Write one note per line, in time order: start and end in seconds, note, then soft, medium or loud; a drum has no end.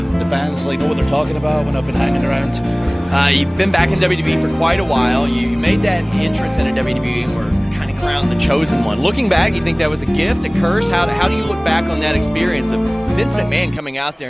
0.00 0.52 E3 medium
0.00 0.52 A3 medium
0.00 0.52 C4 medium
0.09 0.98 F2 medium
0.09 1.00 F2 medium
0.09 1.93 A4 medium
0.09 1.93 E5 medium
0.09 3.77 A5 medium
0.09 1.93 C6 medium
0.09 kick medium
0.09 snare soft
0.14 0.37 E4 medium
0.33 0.61 C4 medium
0.33 snare soft
0.56 1.27 E4 medium
0.56 cross-stick medium
0.56 snare soft
0.79 1.45 E3 medium
0.79 1.46 A3 medium
0.79 1.46 C4 medium
0.79 kick soft
0.79 snare soft
1.01 1.23 C2 loud
1.01 1.92 C3 medium
1.01 kick medium
1.01 snare soft
1.25 1.91 C2 medium
1.25 cross-stick medium
1.25 snare soft
1.47 1.91 E3 medium
1.47 1.91 A3 soft
1.47 1.91 C4 medium
1.47 snare soft
1.71 kick soft
1.71 snare soft
1.94 2.83 A#1 medium
1.94 2.85 A#2 soft
1.94 2.61 F3 medium
1.94 2.61 G#3 soft
1.94 2.61 D4 medium
1.94 3.78 A#4 medium
1.94 3.79 G#5 medium
1.94 3.79 D6 medium
1.94 kick medium
1.94 cross-stick medium
1.94 snare soft
2.00 2.22 F4 medium
2.17 2.47 D4 medium
2.17 snare soft
2.41 snare soft
2.45 3.13 F4 medium
2.63 3.30 F3 medium
2.63 3.30 G#3 medium
2.63 3.30 D4 medium
2.63 kick soft
2.63 snare soft
2.87 3.78 F2 medium
2.87 3.09 F2 loud
2.87 kick medium
2.87 cross-stick medium
2.87 snare soft
3.11 3.77 F2 medium
3.11 snare soft
3.33 3.76 F3 medium
3.33 3.77 G#3 medium
3.33 3.77 D4 medium
3.33 snare soft
3.56 kick soft
3.56 cross-stick medium
3.56 snare soft
3.78 4.68 D#2 loud
3.78 4.70 D#3 medium
3.78 4.09 A#3 medium
3.78 4.10 C4 medium
3.78 4.10 G4 medium
3.78 5.64 A#4 medium
3.78 5.63 G5 medium
3.78 6.56 C6 medium
3.78 6.56 D#6 medium
3.78 kick medium
3.78 snare soft
4.02 snare soft
4.24 4.92 A#3 medium
4.24 4.93 C4 medium
4.24 4.93 G4 medium
4.24 cross-stick medium
4.24 snare soft
4.31 4.51 D#4 medium
4.48 kick soft
4.48 snare soft
4.53 4.95 C4 medium
4.71 4.94 A#1 loud
4.71 5.62 A#2 soft
4.71 kick medium
4.71 snare soft
4.95 5.62 A#1 medium
4.95 5.62 A#3 medium
4.95 5.62 C4 medium
4.95 5.62 G4 medium
4.95 cross-stick medium
4.95 snare soft
5.00 5.20 D#4 medium
5.19 snare soft
5.42 kick soft
5.42 snare soft
5.64 6.54 A1 medium
5.64 6.56 A2 medium
5.64 6.09 G3 medium
5.64 6.09 C4 medium
5.64 6.09 D#4 medium
5.64 7.49 A4 medium
5.64 6.57 G5 medium
5.64 kick medium
5.64 cross-stick medium
5.64 snare soft
5.89 snare soft
6.12 6.57 G3 medium
6.12 6.57 C4 medium
6.12 6.57 D#4 medium
6.12 snare soft
6.18 6.37 D#4 medium
6.34 6.80 C4 medium
6.34 kick soft
6.34 snare soft
6.58 6.80 D2 medium
6.58 7.49 D3 medium
6.58 6.72 A3 soft
6.58 6.72 C4 medium
6.58 6.72 F#4 medium
6.58 7.51 F#5 medium
6.58 7.50 C6 medium
6.58 7.51 D6 medium
6.58 kick medium
6.58 cross-stick medium
6.58 snare soft
6.81 7.47 A1 medium
6.81 7.24 A3 medium
6.81 7.24 C4 medium
6.81 7.05 D4 medium
6.81 7.25 F#4 medium
6.81 snare soft
7.05 snare soft
7.27 7.93 F3 medium
7.27 7.94 A#3 medium
7.27 7.94 D4 medium
7.27 kick soft
7.27 cross-stick medium
7.27 snare soft
7.50 8.40 G1 medium
7.50 8.41 G2 medium
7.50 11.18 G4 medium
7.50 9.35 F5 medium
7.50 10.27 A#5 medium
7.50 10.27 D6 medium
7.50 kick medium
7.50 snare soft
7.74 snare soft
7.98 cross-stick medium
7.98 snare soft
8.02 8.22 F4 medium
8.21 8.64 F3 medium
8.21 8.64 A#3 medium
8.21 8.65 D4 medium
8.21 kick soft
8.21 snare soft
8.26 8.67 D4 medium
8.44 8.65 D2 medium
8.44 9.35 D3 medium
8.44 kick medium
8.44 snare soft
8.67 9.33 D2 medium
8.67 9.34 F3 medium
8.67 9.34 A#3 medium
8.67 9.34 D4 medium
8.67 cross-stick medium
8.67 snare soft
8.71 8.84 F4 medium
8.90 snare soft
9.13 kick soft
9.13 snare soft
9.36 10.25 E1 medium
9.36 10.06 E3 medium
9.36 10.03 A#3 medium
9.36 10.03 D4 medium
9.36 10.04 G4 medium
9.36 10.29 E5 medium
9.36 kick medium
9.36 cross-stick medium
9.36 snare soft
9.59 snare soft
9.83 snare soft
10.06 10.49 G3 medium
10.06 10.49 C#4 medium
10.06 10.50 F4 medium
10.06 kick soft
10.06 snare soft
10.29 10.51 D#2 loud
10.29 11.20 D#3 medium
10.29 13.77 F5 medium
10.29 11.22 C#6 medium
10.29 11.22 D#6 medium
10.29 kick medium
10.29 cross-stick medium
10.29 snare soft
10.51 11.18 A#1 medium
10.51 11.19 G3 medium
10.51 11.19 C#4 medium
10.51 11.20 F4 medium
10.51 snare soft
10.75 snare soft
10.80 11.04 A#4 medium
10.99 11.28 G#4 loud
10.99 kick soft
10.99 cross-stick medium
10.99 snare soft
11.22 12.11 D2 medium
11.22 12.13 D3 medium
11.22 11.65 A3 medium
11.22 11.65 C4 medium
11.22 11.65 F4 medium
11.22 13.06 A4 medium
11.22 13.06 C6 medium
11.22 13.06 D6 medium
11.22 kick medium
11.22 snare soft
11.27 11.48 A4 loud
11.45 snare soft
11.49 11.78 G4 medium
11.67 12.14 A3 medium
11.67 12.14 C4 medium
11.67 12.14 F4 medium
11.67 cross-stick medium
11.67 snare soft
11.76 11.97 E4 medium
11.91 kick soft
11.91 snare soft
11.96 12.24 D#4 medium
12.15 12.36 A1 loud
12.15 13.05 A2 medium
12.15 kick medium
12.15 snare soft
12.22 12.42 D4 medium
12.38 13.04 A1 medium
12.38 13.04 A3 medium
12.38 13.05 C4 medium
12.38 13.05 F4 medium
12.38 cross-stick medium
12.38 snare soft
12.46 12.62 F3 soft
12.61 snare soft
12.67 12.87 A3 medium
12.84 13.14 C4 medium
12.84 kick soft
12.84 snare soft
13.07 13.77 A#1 medium
13.07 13.77 A#2 medium
13.07 13.51 G#3 medium
13.07 13.50 C#4 medium
13.07 13.51 F4 medium
13.07 13.77 G#4 medium
13.07 13.77 A#5 medium
13.07 13.77 C#6 medium
13.07 kick medium
13.07 cross-stick medium
13.07 snare soft
13.12 13.33 C#4 loud
13.31 13.47 G#3 medium
13.31 snare soft
13.54 13.77 G#3 medium
13.54 13.77 C#4 medium
13.54 13.77 F4 medium
13.54 snare soft